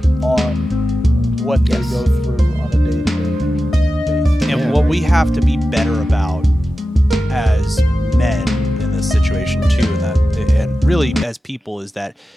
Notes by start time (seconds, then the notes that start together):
Already playing: F2 G#3
0.03 D2 C4, kick, closed hi-hat
0.22 closed hi-hat
0.37 D#2 G#3, snare, closed hi-hat
0.56 closed hi-hat
0.70 G#1 C4, closed hi-hat
0.89 closed hi-hat
1.04 A#1 A#2, kick, closed hi-hat
1.24 closed hi-hat
1.38 G#3, closed hi-hat
1.56 A#1, kick, closed hi-hat
1.71 C2 F3 A#4, snare, closed hi-hat
1.90 closed hi-hat
2.06 C2 G#3, kick, closed hi-hat
2.24 closed hi-hat
2.38 D2 F3 C5, kick, closed hi-hat
2.72 D#2 D4, kick, closed hi-hat
2.92 closed hi-hat
3.05 F2 G#3, snare, closed hi-hat
3.25 closed hi-hat
3.40 D2 D4, closed hi-hat
3.59 closed hi-hat
3.73 D#2 D#5, kick, closed hi-hat
4.06 D#2 D4, closed hi-hat
4.25 D5, kick, closed hi-hat
4.40 D#3 A#3 C5, snare, closed hi-hat
4.59 snare, closed hi-hat
4.75 D#2 D4, kick, closed hi-hat
4.93 closed hi-hat
5.08 A#1 A#3, kick, closed hi-hat
5.27 closed hi-hat
5.42 D2 G4, kick, closed hi-hat
5.61 closed hi-hat
5.76 D#2 D4, snare, closed hi-hat
5.95 closed hi-hat
6.09 D#2 G4, kick, closed hi-hat
6.29 closed hi-hat
6.44 F1 F2, kick, closed hi-hat
6.64 closed hi-hat
6.78 G#3, closed hi-hat
6.95 F1, kick, closed hi-hat
7.10 G1 D#3 A#4, snare, closed hi-hat
7.30 closed hi-hat
7.45 G1 G#3, kick, closed hi-hat
7.63 closed hi-hat
7.77 G#1 D#3 C5, kick, closed hi-hat
8.12 A#1 C4, kick, closed hi-hat
8.32 closed hi-hat
8.45 C2 G#3, snare, closed hi-hat
8.65 closed hi-hat
8.79 G1 C4, closed hi-hat
8.99 closed hi-hat
9.11 F1 D#5, kick, closed hi-hat
9.34 closed hi-hat
9.46 F1 G#3, closed hi-hat
9.62 D5, kick
9.66 closed hi-hat
9.79 F2 D#3 C5, snare, closed hi-hat
10.00 closed hi-hat
10.14 F1 G#3, kick, closed hi-hat
10.33 closed hi-hat
10.48 C2, kick, closed hi-hat
10.82 D2 C4, kick, closed hi-hat
11.01 closed hi-hat
11.13 D#2 G#3, snare, closed hi-hat